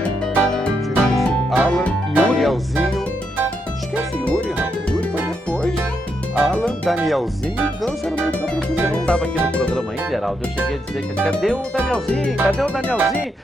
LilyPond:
<<
  \new Staff \with { instrumentName = "Resonator guitar played with a steel bar" } { \time 4/4 \key c \major \tempo 4 = 200 <d'' f''>8 <b' ees''>8 <b' ees''>8 <b' ees''>8 g'4 r8 g''8 | a''4. a''8 a''8 g''8 e''8 e''8 | r1 | r1 |
r1 | r1 | r1 | r1 |
r1 | r1 | r1 | }
  \new Staff \with { instrumentName = "Steel-string acoustic guitar" } { \time 4/4 \key c \major << { r4 <d g b g'>4 r4 <d g b g'>4 | r4 <e g c' e'>4 r4 <e g c' e'>4 | r4 d''8 b'8 c''8 e''8 g''8 f''8 | e''8 d''8 c''8 b'8 c''8 b'8 a'8 aes'8 |
a'8 g'8 b'8 d''8 c''8 f'8 a'8 c''8 | b'8 c''8 e''8 d''8 e''8 g''8 r4 | r8 f''8 e''8 ees''8 d''8 g'8 b'8 d''8 | e''8 c''8 a'8 b'8 c''8 e'8 g'8 c''8 |
a'4 r4. f''8 c''8 a'8 | b'8 c''8 d''8 ees''8 d''8 c''8 b'8 a'8 | g'8 aes'8 a'8 b'8 c''8 e''8 g''8 f''8 | } \\ { g,2 d2 | c2 g,2 | r1 | r1 |
r1 | r1 | r1 | r1 |
r1 | r1 | r1 | } >> }
  \new Staff \with { instrumentName = "Mandolin" } { \time 4/4 \key c \major r4 <b g' d'' g''>8 r4. <b g' d'' g''>8 r8 | r4 <c' e' c'' g''>8 r4. <c' e' c'' g''>8 r8 | r4 <c' e' c'' g''>8 r4. <c' e' c'' g''>8 r8 | r4 <c' e' c'' g''>8 r4. <c' e' c'' g''>8 r8 |
r4 <c' f' c'' a''>8 r4. <c' f' c'' a''>8 r8 | r4 <c' e' c'' g''>8 r4. <c' e' c'' g''>8 r8 | r4 <b g' d'' g''>8 r4. <b g' d'' g''>8 r8 | r4 <c' e' c'' g''>8 r4. <c' e' c'' g''>8 r8 |
r4 <c' f' c'' a''>8 r4. <c' f' c'' a''>8 r8 | r4 <b g' d'' g''>8 r4. <b g' d'' g''>8 r8 | r4 <c' e' c'' g''>8 r4. <c' e' c'' g''>8 r8 | }
  \new Staff \with { instrumentName = "Five-string banjo" } { \time 4/4 \key c \major r4 <g b d'>8 r4. <g b d'>8 r8 | r4 <g c' e'>8 r4. <g c' e'>8 r8 | r1 | r1 |
r1 | r1 | r1 | r1 |
r1 | r1 | r4 <g c' e'>8 r4. <g c' e'>8 r8 | }
  \new Staff \with { instrumentName = "Upright bass" } { \clef bass \time 4/4 \key c \major g,,2 a,,4 b,,4 | c,2 g,2 | c,2 g,,2 | c,2 d,4 e,4 |
f,2 c,2 | c,2 g,,2 | g,,2 d,2 | c,4 c,4 d,4 e,4 |
f,2 c,2 | g,2 e,4 d,4 | c,2 g,,2 | }
>>